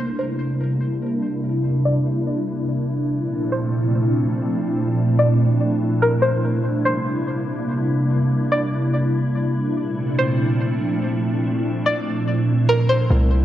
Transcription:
0.00 3.07 C3 medium
0.00 3.07 G3 medium
0.00 3.07 A#3 medium
0.00 9.73 D4 medium
0.00 6.40 E4 medium
0.19 0.58 C5 medium
1.85 2.24 D5 medium
3.10 6.40 A#2 medium
3.10 6.40 F3 medium
3.10 6.40 A3 medium
3.10 6.40 C4 medium
3.52 3.91 C5 medium
5.19 5.58 D5 medium
6.02 6.22 A#4 medium
6.22 6.42 C5 medium
6.44 9.74 C3 medium
6.44 9.74 G3 medium
6.44 9.74 A#3 medium
6.44 13.06 E4 medium
6.85 7.24 C5 medium
8.52 8.91 D5 medium
9.77 13.07 A#2 medium
9.77 13.07 F3 medium
9.77 13.07 A3 medium
9.77 13.07 C4 medium
9.77 13.07 D4 medium
10.19 10.58 C5 medium
11.86 12.25 D5 medium
12.69 12.89 A#4 medium
12.89 13.09 C5 medium
13.10 13.45 C2 loud
13.10 13.45 C3 medium
13.10 13.45 G3 medium
13.10 13.45 A#3 medium
13.10 13.45 D4 medium
13.10 13.45 E4 medium

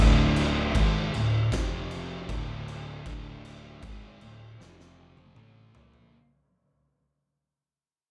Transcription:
0.00 0.71 D1 loud
0.00 0.74 D2 loud
0.00 0.74 A2 loud
0.00 0.74 D3 loud
0.00 1.51 F3 medium
0.00 1.50 D4 medium
0.00 1.51 E5 medium
0.36 crash medium
0.75 1.11 G#1 medium
0.75 1.13 G#2 medium
0.75 1.13 D#3 medium
0.75 1.14 G#3 loud
0.75 kick loud
0.75 crash medium
1.14 1.50 D1 medium
1.14 1.45 D2 medium
1.14 1.45 A2 medium
1.14 crash medium
1.52 2.25 F1 loud
1.52 2.28 F2 loud
1.52 2.29 C3 loud
1.52 2.28 F3 medium
1.52 2.29 F3 loud
1.52 2.29 C4 medium
1.52 2.28 G4 medium
1.52 kick loud
1.52 snare loud
1.52 crash loud
1.91 crash medium
2.28 3.02 D1 loud
2.28 3.05 D2 loud
2.28 3.05 A2 loud
2.28 3.06 D3 loud
2.28 4.57 F3 medium
2.28 4.57 D4 medium
2.28 4.57 E5 medium
2.28 kick loud
2.28 crash medium
2.68 crash medium
3.06 3.79 D1 loud
3.06 3.82 D2 loud
3.06 3.83 A2 loud
3.06 3.83 D3 loud
3.06 kick loud
3.06 crash medium
3.45 crash medium
3.82 4.19 G#1 medium
3.82 4.20 G#2 loud
3.82 4.20 D#3 loud
3.82 4.21 G#3 loud
3.82 kick loud
3.82 crash medium
4.21 4.57 D1 medium
4.21 4.52 D2 medium
4.21 4.52 A2 medium
4.21 crash medium
4.57 5.32 F1 loud
4.57 5.35 F2 loud
4.57 5.35 C3 medium
4.57 5.35 F3 medium
4.57 5.36 F3 loud
4.57 5.35 C4 medium
4.57 5.35 G4 medium
4.57 snare medium
4.80 snare medium
5.17 high tom medium
5.36 5.72 A1 loud
5.36 5.73 A2 loud
5.36 6.13 D3 medium
5.36 5.74 E3 loud
5.36 5.74 A3 loud
5.36 6.13 E4 medium
5.36 6.12 A4 medium
5.36 mid tom medium
5.74 6.11 A#1 loud
5.74 6.12 A#2 medium
5.74 6.12 F3 medium
5.74 6.12 A#3 loud
5.74 floor tom loud
5.93 floor tom medium

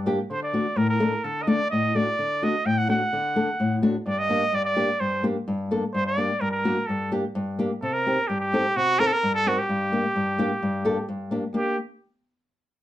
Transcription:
0.00 0.18 G2 medium
0.06 0.18 A#3 medium
0.06 0.18 D4 medium
0.06 0.18 G4 loud
0.30 0.65 D3 medium
0.30 0.41 C5 medium
0.43 0.79 D5 medium
0.53 0.66 A3 medium
0.53 0.66 D4 medium
0.53 0.65 F#4 medium
0.76 1.12 A2 medium
0.76 0.88 A#4 medium
0.89 1.26 A#4 medium
1.00 1.12 A3 medium
1.00 1.12 D4 medium
1.00 1.13 A4 medium
1.24 1.59 D3 medium
1.24 1.44 A4 medium
1.42 1.50 D#5 medium
1.47 1.59 A3 loud
1.47 1.60 D4 medium
1.47 1.60 A4 medium
1.47 1.70 D5 loud
1.71 2.07 A2 medium
1.71 1.97 D#5 medium
1.95 2.07 A3 medium
1.95 2.07 D4 medium
1.95 2.07 F#4 medium
1.95 2.45 D5 loud
2.19 2.54 D3 medium
2.42 2.54 A3 medium
2.42 2.54 D4 medium
2.42 2.54 F#4 medium
2.42 2.68 D#5 medium
2.65 3.01 A2 medium
2.65 2.80 G5 loud
2.78 2.89 F#5 loud
2.88 3.01 A3 medium
2.88 3.01 D4 medium
2.88 3.01 F#4 medium
2.88 3.80 F#5 loud
3.13 3.48 D3 medium
3.36 3.48 A3 medium
3.36 3.48 D4 medium
3.36 3.48 A4 medium
3.60 3.95 A2 medium
3.82 3.95 A3 medium
3.82 3.95 D4 medium
3.82 3.95 F#4 loud
4.06 4.42 G2 medium
4.06 4.20 D5 loud
4.19 4.56 D#5 loud
4.29 4.42 A#3 medium
4.29 4.42 D4 medium
4.29 4.42 G4 medium
4.52 4.88 G2 medium
4.52 4.65 D5 loud
4.65 5.02 D5 loud
4.76 4.89 A#3 medium
4.76 4.89 D4 medium
4.76 4.89 G4 loud
5.00 5.36 G2 medium
5.00 5.24 C5 medium
5.23 5.36 A#3 medium
5.23 5.36 D4 medium
5.23 5.36 G4 medium
5.48 5.83 G2 medium
5.71 5.83 A#3 medium
5.71 5.83 D4 medium
5.71 5.83 A4 loud
5.94 6.29 G2 medium
5.94 6.05 C5 loud
6.07 6.42 D5 loud
6.17 6.30 A#3 medium
6.17 6.30 D4 medium
6.17 6.30 G4 medium
6.41 6.76 G2 medium
6.41 6.51 A#4 medium
6.51 6.88 A#4 medium
6.65 6.77 A#3 medium
6.65 6.77 D4 medium
6.65 6.77 F#4 loud
6.87 7.24 G2 medium
6.87 7.11 A4 medium
7.12 7.23 A#3 medium
7.12 7.24 D4 medium
7.12 7.24 G4 loud
7.35 7.70 G2 medium
7.59 7.70 A#3 medium
7.59 7.71 D4 medium
7.59 7.71 G4 medium
7.82 8.17 C3 medium
7.82 7.95 A4 loud
7.93 8.29 A#4 loud
8.06 8.18 C4 medium
8.06 8.18 D#4 medium
8.06 8.18 G4 medium
8.28 8.64 G2 medium
8.28 8.40 G4 medium
8.40 8.78 G4 loud
8.53 8.64 C4 medium
8.53 8.65 D#4 medium
8.53 8.65 A4 medium
8.76 9.11 C3 medium
8.76 9.00 F#4 loud
8.99 9.11 C4 medium
8.99 9.11 D#4 medium
8.99 9.11 A4 loud
8.99 9.08 A#4 loud
9.07 9.14 A4 loud
9.13 9.34 A#4 loud
9.23 9.57 G2 medium
9.34 9.49 A4 loud
9.46 9.58 C4 medium
9.46 9.58 D#4 medium
9.46 9.60 F#4 loud
9.46 9.58 A#4 medium
9.59 11.09 G4 loud
9.69 10.04 G2 medium
9.92 10.04 A#3 medium
9.92 10.04 D4 medium
9.92 10.04 G4 medium
10.16 10.50 G2 medium
10.38 10.50 A#3 loud
10.38 10.50 D4 medium
10.38 10.50 G4 loud
10.63 10.97 G2 medium
10.85 10.97 A#3 loud
10.85 10.97 D4 medium
10.85 10.97 A4 loud
11.09 11.43 G2 medium
11.31 11.43 A#3 medium
11.31 11.43 D4 medium
11.31 11.44 G4 medium
11.54 11.76 A#3 medium
11.54 11.76 D4 medium
11.54 11.76 G4 medium
11.54 11.77 G4 medium

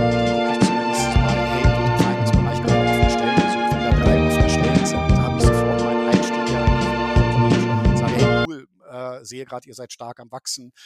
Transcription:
0.00 0.22 A#1 medium
0.00 2.62 A#3 medium
0.00 2.63 F4 soft
0.00 2.64 F4 medium
0.00 2.64 A4 medium
0.00 2.64 D5 medium
0.00 2.65 D5 medium
0.00 0.44 F5 medium
0.00 2.64 A5 medium
0.11 closed hi-hat soft
0.26 closed hi-hat medium
0.26 muted conga soft
0.47 0.96 A5 medium
0.61 snare medium
0.61 closed hi-hat medium
0.61 high conga medium
0.95 1.11 C2 soft
0.95 1.16 G5 medium
0.95 closed hi-hat medium
1.16 1.45 C2 medium
1.16 1.85 F5 medium
1.16 kick medium
1.28 closed hi-hat medium
1.28 muted conga soft
1.64 1.82 A#1 medium
1.64 kick medium
1.64 closed hi-hat medium
1.85 1.97 A#2 medium
1.99 snare medium
1.99 closed hi-hat medium
1.99 high conga medium
2.19 2.31 A2 medium
2.33 2.63 F1 medium
2.33 kick medium
2.33 closed hi-hat medium
2.33 high conga medium
2.65 2.98 A#1 medium
2.65 4.01 A#3 medium
2.65 4.02 F4 medium
2.65 4.03 F4 medium
2.65 4.03 D5 medium
2.65 4.03 G#5 medium
2.65 closed hi-hat medium
2.65 muted conga soft
2.69 4.03 G#4 soft
2.69 4.04 D5 medium
2.69 3.19 F5 medium
2.87 closed hi-hat soft
3.02 kick medium
3.02 closed hi-hat soft
3.02 muted conga soft
3.24 3.69 G#5 medium
3.37 snare loud
3.37 closed hi-hat medium
3.37 high conga medium
3.71 3.86 D2 soft
3.71 3.92 F5 medium
3.71 closed hi-hat medium
3.71 low conga medium
3.92 4.04 D2 medium
3.92 4.92 D#5 medium
3.92 kick medium
4.02 5.39 A#3 medium
4.02 5.40 D#4 medium
4.02 5.41 D#4 medium
4.02 5.41 G4 medium
4.02 5.41 G5 medium
4.02 5.41 D6 medium
4.02 kick medium
4.02 closed hi-hat medium
4.02 muted conga medium
4.06 4.36 D#2 medium
4.06 5.42 D#5 medium
4.40 4.58 D#2 medium
4.40 kick medium
4.40 closed hi-hat medium
4.40 low conga medium
4.61 4.73 D#3 medium
4.61 snare soft
4.75 snare medium
4.75 closed hi-hat medium
4.75 high conga medium
4.95 5.07 D#2 medium
5.09 5.39 F1 medium
5.09 kick medium
5.09 closed hi-hat medium
5.09 high conga medium
5.40 8.14 A#3 medium
5.40 8.15 F4 medium
5.40 8.16 F4 medium
5.40 8.16 D5 medium
5.40 8.16 A5 medium
5.40 kick loud
5.40 muted conga soft
5.44 5.74 A#1 medium
5.44 8.16 A4 medium
5.44 8.17 D5 medium
5.44 closed hi-hat medium
5.78 closed hi-hat medium
5.78 muted conga soft
6.12 snare loud
6.12 closed hi-hat medium
6.12 high conga medium
6.46 6.62 C2 soft
6.46 closed hi-hat medium
6.67 6.97 C2 medium
6.67 kick medium
6.81 closed hi-hat medium
6.81 muted conga soft
7.16 7.34 A#1 medium
7.16 kick medium
7.16 closed hi-hat medium
7.36 7.48 A#2 medium
7.50 snare medium
7.50 closed hi-hat medium
7.50 high conga medium
7.70 7.83 A2 medium
7.85 8.15 F1 medium
7.85 kick medium
7.85 closed hi-hat medium
7.85 high conga medium
8.07 snare soft
8.16 8.45 A#1 medium
8.16 8.45 A#3 medium
8.16 8.45 F4 soft
8.16 8.45 G#4 medium
8.16 8.45 F5 medium
8.16 8.45 C6 medium
8.16 closed hi-hat medium
8.20 8.45 G#4 medium
8.20 8.45 D5 medium
8.20 8.45 F5 medium
8.20 muted conga soft

